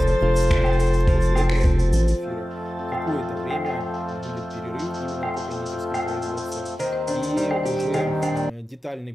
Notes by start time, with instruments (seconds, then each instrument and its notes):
Already playing: analog synth bass F1, steel-string acoustic guitar F3 C4 A4, flugelhorn C5, synth texture A6
0.07 cabasa
0.22 analog synth bass F1, steel-string acoustic guitar F4
0.36 cabasa
0.40 cabasa
0.43 cabasa
0.47 steel-string acoustic guitar C4, finger snap, kick, cabasa
0.54 cabasa
0.58 cabasa
0.61 cabasa, low woodblock
0.65 cabasa
0.73 cabasa
0.79 steel-string acoustic guitar A4, cabasa
0.87 cabasa
0.93 cabasa
1.07 steel-string acoustic guitar F3, kick, cabasa
1.22 cabasa
1.35 steel-string acoustic guitar C4, cabasa, low woodblock
1.49 finger snap, cabasa
1.53 cabasa
1.55 cabasa
1.58 cabasa
1.60 cabasa
1.63 steel-string acoustic guitar C4, kick, cabasa
1.65 cabasa
1.79 cabasa
1.93 analog synth bass A1, cabasa
2.08 cabasa
2.21 harmonium F2 F3 A3 C4, cabasa
2.51 cabasa
2.65 cabasa
2.78 cabasa
2.92 low woodblock
3.07 cabasa
3.22 cabasa
3.37 cabasa
3.50 low woodblock
3.65 cabasa, low woodblock
3.80 cabasa
3.94 cabasa
4.08 cabasa
4.23 cabasa
4.37 cabasa
4.50 cabasa
4.79 cabasa
4.94 cabasa
5.08 cabasa
5.23 low woodblock
5.37 cabasa
5.51 cabasa
5.66 cabasa
5.94 cabasa, low woodblock
6.08 cabasa
6.22 cabasa
6.37 cabasa
6.52 cabasa
6.65 cabasa
6.79 harmonium D#2 D#3 C4, steel-string acoustic guitar D#3, marimba C5, cabasa
6.93 marimba C5
7.08 steel-string acoustic guitar D4, marimba C5, cabasa
7.22 marimba C6, cabasa
7.37 steel-string acoustic guitar G3, marimba C5, cabasa
7.50 marimba C5, low woodblock
7.64 steel-string acoustic guitar G4, marimba C5, cabasa
7.78 marimba G5, cabasa
7.93 steel-string acoustic guitar D#3, marimba C5, cabasa, low woodblock
8.07 marimba D#5
8.22 steel-string acoustic guitar D4, marimba C5, cabasa, low woodblock
8.36 marimba G5, cabasa